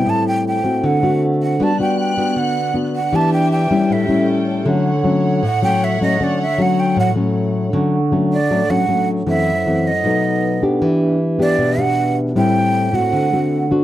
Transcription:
<<
  \new Staff \with { instrumentName = "Flute" } { \time 4/4 \key d \major \tempo 4 = 156 a''8 g''8 g''4 fis''4 r8 fis''8 | a''8 g''8 g''4 fis''4 r8 fis''8 | a''8 g''8 g''4 e''4 r4 | r2 fis''8 g''8 e''8 ees''8 |
d''8 e''8 fis''8 g''8 fis''8 r4. | r4. d''4 fis''4 r8 | e''4. ees''2 r8 | r4. d''4 fis''4 r8 |
g''4. fis''2 r8 | }
  \new Staff \with { instrumentName = "String section" } { \time 4/4 \key d \major r1 | <b fis'''>1 | <d' g' e''>2 <cis' a' g''>2 | <cis'' fis''>1~ |
<cis'' fis''>1 | r1 | r1 | r1 |
r1 | }
  \new Staff \with { instrumentName = "Vibraphone" } { \time 4/4 \key d \major << { r1 | r1 | r1 | r1 |
r1 | r1 | r2. b'4 | r1 |
r1 | } \\ { <e' a' c'' g''>2 <d' a' c'' fis''>2 | <d' b' d''>1 | <d' g' b' e''>2 <cis' g' a' e''>2 | <a' cis'' fis''>1~ |
<a' cis'' fis''>1 | <d' a' fis'' cis'''>2.~ <d' a' fis'' cis'''>8 <d' a' cis'' fis''>8 | <e' a' c'' fis''>2 <dis' a' b' fis''>2 | <d' g' b' e''>1 |
<e' a' c'' g''>2 <d' a' c'' fis''>2 | } >> }
  \new Staff \with { instrumentName = "Nylon-string guitar" } { \time 4/4 \key d \major << { <g c' e'>4. <a c' fis'>4 <a c' fis'>4. | <b d' fis'>8 <b d' fis'>4 <b d' fis'>4. <b d' fis'>8 r8 | <b d' g'>4 r8 <g cis' e'>4 <g cis' e'>4. | <fis a cis'>8 r8 <fis a cis'>4 r8 <fis a cis'>4 <fis a cis'>8 |
<fis a cis'>8 r8 <fis a cis'>4. <fis a cis'>4. | <fis a cis'>8 r8 <fis a cis'>8 r8 <fis a cis'>8 <fis a cis'>8 <fis a cis'>4 | <e a c'>8 r8 <e a c'>8 r8 <fis a dis'>4. <b d' g'>8~ | <b d' g'>4 r8 <b d' g'>4 <b d' g'>4. |
<g c' e'>4. <a c' fis'>4 <a c' fis'>4 <b d' fis'>8 | } \\ { a,2 d2 | g2 d2 | e2 a,2 | d2 a,2 |
d2 a,2 | d2 a,2 | fis,2 b,2 | e2 b,2 |
a,2 d2 | } >> }
>>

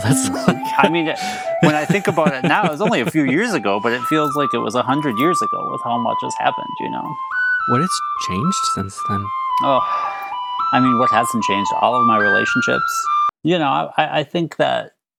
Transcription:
\new Staff \with { instrumentName = "Flute" } { \time 6/8 \key g \major \tempo 4. = 73 c'8 e''16 g''16 a''8 g''8 fis''8 e''16 fis''16 | g''4. r4. | g''8 b''8 e'''8 d'''8 c'''8 b''8 | d'''4 c'''8 b''8 a''8 b''8 |
a''8 c'''8 fis'''8 e'''8 d'''8 c'''8 | e'''4 d'''8 c'''8 b''8 d'''8 | \key d \dorian g''8 b''8 e'''8 d'''8 c'''8 b''8 | a''8 d'''8 g'''8 f'''8 e'''8 d'''8 | }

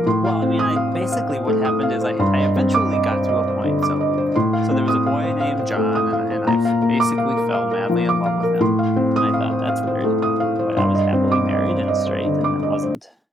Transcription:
<<
  \new Staff \with { instrumentName = "Felt piano" } { \time 6/8 \key f \mixolydian \tempo 4. = 56 << { r8. ees'''8 r4. r16 | r8. d'''8 r4. r16 | r8. ees'''8 r4. r16 | r8. d'''8 r4. r16 |
r8. ees'''8 r4. r16 | r8. d'''8 r4. r16 | } \\ { c'''16 f''16 c''8 f''16 c''16 f''16 c''16 a16 ees'''16 f''16 c''16 | c'''16 ees''16 c''8 ees''16 c''16 ees''16 c''16 d16 d'''16 ees''16 c''16 | c'''16 f''16 c''8 f''16 c''16 f''16 c''16 a16 ees'''16 f''16 c''16 | bes''16 f''16 bes'8 f''16 bes'16 f''16 bes'16 f16 d'''16 f''16 bes'16 |
c'''16 f''16 c''8 f''16 c''16 f''16 c''16 a16 ees'''16 f''16 c''16 | c'''16 ees''16 c''8 ees''16 c''16 ees''16 c''16 d16 d'''16 ees''16 c''16 | } >> }
  \new Staff \with { instrumentName = "Felt piano" } { \clef bass \time 6/8 \key f \mixolydian a,8 c'4 r4. | g,8 c'4 r4. | a,8 c'4 r4. | bes,8 bes4 r4. |
a,8 c'4 r4. | g,8 c'4 r4. | }
>>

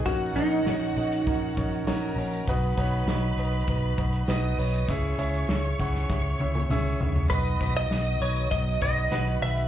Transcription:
<<
  \new Staff \with { instrumentName = "Violin section" } { \time 4/4 \key b \major \tempo 4 = 99 <fis' fis''>2. <ais' ais''>4 | <b' b''>2. <dis'' dis'''>4 | <cis'' cis'''>1 | <dis'' dis'''>2. <b' b''>4 | }
  \new Staff \with { instrumentName = "Clean electric guitar" } { \time 4/4 \key b \major fis'8 dis'2. r8 | r1 | r1 | b'8. dis''8. cis''8 dis''8 dis''4 e''8 | }
  \new Staff \with { instrumentName = "Grand piano" } { \time 4/4 \key b \major <cis' dis' fis' ais' cis''>8 <cis' dis' fis' ais' dis''>8 <cis' dis' fis' ais' cis''>8 <cis' dis' fis' ais' dis''>8 <cis' dis' fis' ais' cis''>8 <cis' dis' fis' ais' cis''>8 <cis' dis' fis' ais' cis''>8 <cis' dis' fis' ais' cis''>8 | <b dis' fis' b' dis''>8 <b dis' fis' b' cis''>8 <b dis' fis' b' dis''>8 <b dis' fis' b' dis''>8 <b dis' fis' b' dis''>8 <b dis' fis' b' dis''>8 <b dis' fis' b' dis''>8 <b dis' fis' b' cis''>8 | <cis' e' gis' cis'' e''>8 <cis' e' gis' cis'' e''>8 <cis' e' gis' cis'' e''>8 <cis' e' gis' cis'' fis''>8 <cis' e' gis' cis'' e''>8 <cis' e' gis' cis'' e''>8 <cis' e' gis' cis'' e''>8 <cis' e' gis' cis'' e''>8 | <b dis' fis' b' dis''>8 <b dis' fis' b' dis''>8 <b dis' fis' b' dis''>8 <b dis' fis' b' dis''>8 <b dis' fis' b' cis''>8 <b dis' fis' b' dis''>8 <b dis' fis' b' fis''>8 <b dis' fis' b' fis''>8 | }
  \new Staff \with { instrumentName = "Grand piano" } { \clef bass \time 4/4 \key b \major ais,4. r2 r8 | b,4. r2 r8 | cis4. r2 r8 | b,4. r2 r8 | }
  \new Staff \with { instrumentName = "Analog synth pad" } { \clef bass \time 4/4 \key b \major r1 | r1 | r1 | <dis fis b fis'>1 | }
  \new Staff \with { instrumentName = "Fingered electric bass" } { \clef bass \time 4/4 \key b \major ais,,8 ais,,8 ais,,8 ais,,8 ais,,8 ais,,8 ais,,8 ais,,8 | b,,8 b,,8 b,,8 b,,8 b,,8 b,,8 b,,8 b,,8 | cis,8 cis,8 cis,8 cis,8 cis,8 cis,8 cis,8 cis,8 | b,,8 b,,8 b,,8 b,,8 b,,8 b,,8 b,,8 b,,8 | }
  \new DrumStaff \with { instrumentName = "Drums" } \drummode { \time 4/4 <hh bd>8 hh16 hh16 <hh sn>16 hh16 hh16 hh16 <hh bd>16 hh16 <hh bd>16 hh16 <hh sn>16 hh16 hho16 hh16 | <hh bd>16 hh16 <hh bd>16 hh16 <hh sn>8 hh16 hh16 <hh bd>8 <hh bd>16 hh16 <hh sn>16 hh16 hho16 hh16 | <hh bd>16 hh16 hh16 hh16 <hh sn>16 hh16 <hh bd>16 <hh sn>16 <bd sn>8 tommh16 tommh16 toml8 tomfh16 tomfh16 | <hh bd>16 hh16 <hh bd>16 hh16 <hh sn>8 hh16 hh16 <hh bd>16 hh16 <hh bd>16 hh16 <hh sn>16 hh16 hho16 hh16 | }
>>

